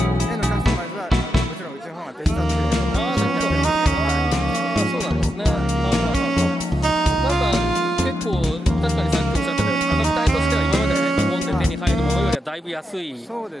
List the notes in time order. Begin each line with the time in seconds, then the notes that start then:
Already playing: B1 E3 G#3 A3 C#4 E4 F#4 G#4
0.20 C#4 E4 G#4, closed hi-hat
0.31 muted fingered electric bass stroke
0.42 B1 A3 C#4 E4 G#4, closed hi-hat
0.66 B1 F#3 A3 B3 E4 F#4, kick, snare
1.11 B1 F#3 A3 B3 E4 F#4, kick, snare
1.34 B1 F#3 A3 B3 E4 F#4, kick, snare
2.25 D#2 F3 G#3 A#3 C#4 D#4, kick, closed hi-hat
2.36 D#2
2.49 snare, closed hi-hat
2.71 C#2 F3 G#3 A#3 C#4 F4, snare, closed hi-hat
2.94 C#4, kick, closed hi-hat
3.17 G#2 F3 G#3 A#3 C#4 F4, closed hi-hat
3.40 muted fingered electric bass stroke, closed hi-hat
3.50 D#2
3.63 D#4, closed hi-hat
3.74 muted fingered electric bass stroke
3.86 D#2 C#4, kick, closed hi-hat
3.97 D#2
4.09 closed hi-hat
4.31 C#2 F3 G#3 A#3 C#4 D#4, snare, closed hi-hat
4.54 closed hi-hat
4.76 G#2 F3 G#3 A#3 C#4 F4, closed hi-hat
5.00 muted fingered electric bass stroke, snare, closed hi-hat
5.11 D#2
5.23 kick, closed hi-hat
5.33 muted fingered electric bass stroke
5.45 C#2 F3 G#3 A#3 C#4 D#4, kick, closed hi-hat
5.57 C#2
5.69 closed hi-hat
5.92 A#1 F3 G#3 A#3 C#4 D#4, snare, closed hi-hat
6.14 C#4, kick, closed hi-hat
6.37 F2 F3 G#3 A#3 C#4 D#4, closed hi-hat
6.60 muted fingered electric bass stroke, closed hi-hat
6.72 C#2
6.83 D#4, closed hi-hat
6.95 muted fingered electric bass stroke
7.06 C#2, kick, closed hi-hat
7.18 C#2
7.29 F4, snare, closed hi-hat
7.51 A#1 F3 G#3 A#3 C#4 D#4 F4, snare, closed hi-hat
7.75 closed hi-hat
7.98 F2 F3 G#3 A#3 C#4 D#4, closed hi-hat
8.21 muted fingered electric bass stroke, closed hi-hat
8.33 C#2
8.44 kick, snare, closed hi-hat
8.56 muted fingered electric bass stroke
8.66 D#2 F3 G#3 A#3 C#4 D#4, kick, closed hi-hat
8.78 D#2
8.89 closed hi-hat
9.12 C#2 F3 G#3 A#3 C#4 D#4, snare, closed hi-hat
9.35 C#4, kick, closed hi-hat
9.58 G#2 F3 G#3 A#3 C#4 D#4, closed hi-hat
9.81 muted fingered electric bass stroke, closed hi-hat
9.92 D#2
10.04 D#4, closed hi-hat
10.15 muted fingered electric bass stroke
10.26 D#2 C#4, kick, closed hi-hat
10.38 D#2
10.50 closed hi-hat
10.72 C#2 F3 G#3 A#3 C#4 F4, snare, closed hi-hat
10.96 closed hi-hat
11.18 G#2 F3 G#3 A#3 C#4 F4, closed hi-hat
11.41 muted fingered electric bass stroke, closed hi-hat
11.53 D#2
11.64 kick, closed hi-hat
11.76 muted fingered electric bass stroke
11.87 C#2 F3 G#3 A#3 C#4 D#4, kick, closed hi-hat
11.98 C#2
12.10 closed hi-hat